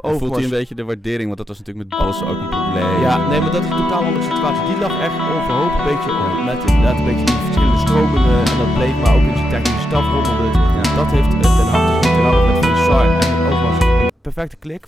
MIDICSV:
0, 0, Header, 1, 7, 480
1, 0, Start_track
1, 0, Tempo, 594059
1, 1559, Time_signature, 4, 2, 24, 8
1, 11389, End_track
2, 0, Start_track
2, 0, Title_t, "Celesta"
2, 0, Program_c, 0, 8
2, 9479, Note_on_c, 0, 76, 57
2, 10432, Note_off_c, 0, 76, 0
2, 10442, Note_on_c, 0, 76, 50
2, 11389, Note_off_c, 0, 76, 0
2, 11389, End_track
3, 0, Start_track
3, 0, Title_t, "Electric slide guitar"
3, 0, Program_c, 1, 29
3, 9493, Note_on_c, 1, 69, 80
3, 9710, Note_off_c, 1, 69, 0
3, 9739, Note_on_c, 1, 71, 90
3, 10197, Note_off_c, 1, 71, 0
3, 10207, Note_on_c, 1, 71, 100
3, 11154, Note_off_c, 1, 71, 0
3, 11163, Note_on_c, 1, 71, 85
3, 11389, Note_off_c, 1, 71, 0
3, 11389, End_track
4, 0, Start_track
4, 0, Title_t, "Clean electric guitar"
4, 0, Program_c, 2, 27
4, 1554, Note_on_c, 2, 64, 63
4, 2037, Note_off_c, 2, 64, 0
4, 2040, Note_on_c, 2, 66, 71
4, 2273, Note_off_c, 2, 66, 0
4, 2276, Note_on_c, 2, 64, 67
4, 2508, Note_off_c, 2, 64, 0
4, 2518, Note_on_c, 2, 64, 74
4, 2759, Note_off_c, 2, 64, 0
4, 2762, Note_on_c, 2, 66, 61
4, 2999, Note_off_c, 2, 66, 0
4, 3002, Note_on_c, 2, 64, 65
4, 3241, Note_off_c, 2, 64, 0
4, 3245, Note_on_c, 2, 59, 55
4, 3482, Note_off_c, 2, 59, 0
4, 3482, Note_on_c, 2, 64, 68
4, 3956, Note_off_c, 2, 64, 0
4, 3959, Note_on_c, 2, 66, 72
4, 4194, Note_off_c, 2, 66, 0
4, 4197, Note_on_c, 2, 64, 69
4, 4431, Note_off_c, 2, 64, 0
4, 4441, Note_on_c, 2, 64, 64
4, 4677, Note_off_c, 2, 64, 0
4, 4680, Note_on_c, 2, 66, 66
4, 4916, Note_off_c, 2, 66, 0
4, 4920, Note_on_c, 2, 64, 71
4, 5158, Note_on_c, 2, 59, 54
4, 5160, Note_off_c, 2, 64, 0
4, 5392, Note_off_c, 2, 59, 0
4, 5395, Note_on_c, 2, 62, 69
4, 5875, Note_on_c, 2, 66, 70
4, 5877, Note_off_c, 2, 62, 0
4, 6116, Note_off_c, 2, 66, 0
4, 6119, Note_on_c, 2, 64, 68
4, 6345, Note_off_c, 2, 64, 0
4, 6355, Note_on_c, 2, 64, 70
4, 6594, Note_off_c, 2, 64, 0
4, 6597, Note_on_c, 2, 66, 66
4, 6833, Note_off_c, 2, 66, 0
4, 6836, Note_on_c, 2, 64, 70
4, 7078, Note_off_c, 2, 64, 0
4, 7079, Note_on_c, 2, 62, 63
4, 7304, Note_off_c, 2, 62, 0
4, 7314, Note_on_c, 2, 62, 73
4, 7797, Note_off_c, 2, 62, 0
4, 7798, Note_on_c, 2, 66, 64
4, 8036, Note_off_c, 2, 66, 0
4, 8040, Note_on_c, 2, 64, 69
4, 8270, Note_off_c, 2, 64, 0
4, 8279, Note_on_c, 2, 64, 66
4, 8519, Note_off_c, 2, 64, 0
4, 8523, Note_on_c, 2, 66, 61
4, 8760, Note_off_c, 2, 66, 0
4, 8763, Note_on_c, 2, 64, 67
4, 9000, Note_on_c, 2, 62, 57
4, 9002, Note_off_c, 2, 64, 0
4, 9240, Note_off_c, 2, 62, 0
4, 9246, Note_on_c, 2, 66, 75
4, 9483, Note_off_c, 2, 66, 0
4, 9486, Note_on_c, 2, 67, 63
4, 9717, Note_off_c, 2, 67, 0
4, 9720, Note_on_c, 2, 66, 73
4, 9956, Note_off_c, 2, 66, 0
4, 9959, Note_on_c, 2, 67, 70
4, 10199, Note_off_c, 2, 67, 0
4, 10204, Note_on_c, 2, 64, 69
4, 10426, Note_off_c, 2, 64, 0
4, 10436, Note_on_c, 2, 64, 71
4, 10918, Note_off_c, 2, 64, 0
4, 10921, Note_on_c, 2, 66, 67
4, 11150, Note_off_c, 2, 66, 0
4, 11160, Note_on_c, 2, 66, 72
4, 11389, Note_off_c, 2, 66, 0
4, 11389, End_track
5, 0, Start_track
5, 0, Title_t, "String machine"
5, 0, Program_c, 3, 50
5, 1568, Note_on_c, 3, 52, 67
5, 1568, Note_on_c, 3, 55, 60
5, 1571, Note_on_c, 3, 59, 78
5, 5371, Note_off_c, 3, 52, 0
5, 5372, Note_off_c, 3, 55, 0
5, 5373, Note_off_c, 3, 59, 0
5, 5385, Note_on_c, 3, 54, 63
5, 5386, Note_on_c, 3, 50, 70
5, 5387, Note_on_c, 3, 57, 73
5, 9200, Note_off_c, 3, 54, 0
5, 9201, Note_off_c, 3, 50, 0
5, 9201, Note_off_c, 3, 57, 0
5, 9242, Note_on_c, 3, 55, 70
5, 9242, Note_on_c, 3, 59, 71
5, 9247, Note_on_c, 3, 52, 73
5, 11389, Note_off_c, 3, 52, 0
5, 11389, Note_off_c, 3, 55, 0
5, 11389, Note_off_c, 3, 59, 0
5, 11389, End_track
6, 0, Start_track
6, 0, Title_t, "Picked electric bass"
6, 0, Program_c, 4, 34
6, 5398, Note_on_c, 4, 38, 92
6, 5610, Note_off_c, 4, 38, 0
6, 5640, Note_on_c, 4, 38, 77
6, 5957, Note_off_c, 4, 38, 0
6, 6118, Note_on_c, 4, 38, 92
6, 6330, Note_off_c, 4, 38, 0
6, 6361, Note_on_c, 4, 38, 98
6, 6572, Note_off_c, 4, 38, 0
6, 6600, Note_on_c, 4, 40, 73
6, 6811, Note_off_c, 4, 40, 0
6, 6836, Note_on_c, 4, 38, 84
6, 7049, Note_off_c, 4, 38, 0
6, 7081, Note_on_c, 4, 38, 77
6, 7292, Note_off_c, 4, 38, 0
6, 7320, Note_on_c, 4, 38, 82
6, 7531, Note_off_c, 4, 38, 0
6, 7561, Note_on_c, 4, 38, 85
6, 7877, Note_off_c, 4, 38, 0
6, 8038, Note_on_c, 4, 38, 94
6, 8250, Note_off_c, 4, 38, 0
6, 8279, Note_on_c, 4, 38, 81
6, 8490, Note_off_c, 4, 38, 0
6, 8523, Note_on_c, 4, 40, 78
6, 8733, Note_off_c, 4, 40, 0
6, 8760, Note_on_c, 4, 38, 82
6, 8971, Note_off_c, 4, 38, 0
6, 9004, Note_on_c, 4, 38, 79
6, 9213, Note_off_c, 4, 38, 0
6, 9241, Note_on_c, 4, 40, 90
6, 9452, Note_off_c, 4, 40, 0
6, 9476, Note_on_c, 4, 40, 83
6, 9689, Note_off_c, 4, 40, 0
6, 9719, Note_on_c, 4, 40, 74
6, 9930, Note_off_c, 4, 40, 0
6, 9956, Note_on_c, 4, 40, 81
6, 10169, Note_off_c, 4, 40, 0
6, 10198, Note_on_c, 4, 40, 89
6, 10410, Note_off_c, 4, 40, 0
6, 10441, Note_on_c, 4, 40, 93
6, 10652, Note_off_c, 4, 40, 0
6, 10677, Note_on_c, 4, 40, 81
6, 10889, Note_off_c, 4, 40, 0
6, 10914, Note_on_c, 4, 40, 76
6, 11128, Note_off_c, 4, 40, 0
6, 11159, Note_on_c, 4, 40, 93
6, 11370, Note_off_c, 4, 40, 0
6, 11389, End_track
7, 0, Start_track
7, 0, Title_t, "Drums"
7, 5399, Note_on_c, 9, 36, 88
7, 5399, Note_on_c, 9, 42, 57
7, 5480, Note_off_c, 9, 36, 0
7, 5480, Note_off_c, 9, 42, 0
7, 5879, Note_on_c, 9, 38, 88
7, 5882, Note_on_c, 9, 42, 67
7, 5959, Note_off_c, 9, 38, 0
7, 5962, Note_off_c, 9, 42, 0
7, 6117, Note_on_c, 9, 36, 77
7, 6198, Note_off_c, 9, 36, 0
7, 6363, Note_on_c, 9, 42, 57
7, 6443, Note_off_c, 9, 42, 0
7, 6601, Note_on_c, 9, 36, 76
7, 6682, Note_off_c, 9, 36, 0
7, 6840, Note_on_c, 9, 38, 89
7, 6845, Note_on_c, 9, 42, 57
7, 6921, Note_off_c, 9, 38, 0
7, 6926, Note_off_c, 9, 42, 0
7, 7318, Note_on_c, 9, 42, 61
7, 7320, Note_on_c, 9, 36, 100
7, 7399, Note_off_c, 9, 42, 0
7, 7401, Note_off_c, 9, 36, 0
7, 7801, Note_on_c, 9, 38, 91
7, 7804, Note_on_c, 9, 42, 72
7, 7882, Note_off_c, 9, 38, 0
7, 7885, Note_off_c, 9, 42, 0
7, 8282, Note_on_c, 9, 42, 57
7, 8363, Note_off_c, 9, 42, 0
7, 8522, Note_on_c, 9, 36, 75
7, 8603, Note_off_c, 9, 36, 0
7, 8763, Note_on_c, 9, 38, 86
7, 8768, Note_on_c, 9, 42, 55
7, 8843, Note_off_c, 9, 38, 0
7, 8848, Note_off_c, 9, 42, 0
7, 9003, Note_on_c, 9, 36, 69
7, 9084, Note_off_c, 9, 36, 0
7, 9239, Note_on_c, 9, 42, 68
7, 9239, Note_on_c, 9, 49, 74
7, 9241, Note_on_c, 9, 36, 95
7, 9320, Note_off_c, 9, 42, 0
7, 9320, Note_off_c, 9, 49, 0
7, 9322, Note_off_c, 9, 36, 0
7, 9721, Note_on_c, 9, 38, 87
7, 9725, Note_on_c, 9, 42, 70
7, 9802, Note_off_c, 9, 38, 0
7, 9805, Note_off_c, 9, 42, 0
7, 9958, Note_on_c, 9, 36, 81
7, 10039, Note_off_c, 9, 36, 0
7, 10204, Note_on_c, 9, 42, 55
7, 10284, Note_off_c, 9, 42, 0
7, 10441, Note_on_c, 9, 36, 82
7, 10522, Note_off_c, 9, 36, 0
7, 10682, Note_on_c, 9, 38, 90
7, 10687, Note_on_c, 9, 42, 64
7, 10762, Note_off_c, 9, 38, 0
7, 10767, Note_off_c, 9, 42, 0
7, 11158, Note_on_c, 9, 36, 100
7, 11159, Note_on_c, 9, 42, 68
7, 11239, Note_off_c, 9, 36, 0
7, 11240, Note_off_c, 9, 42, 0
7, 11389, End_track
0, 0, End_of_file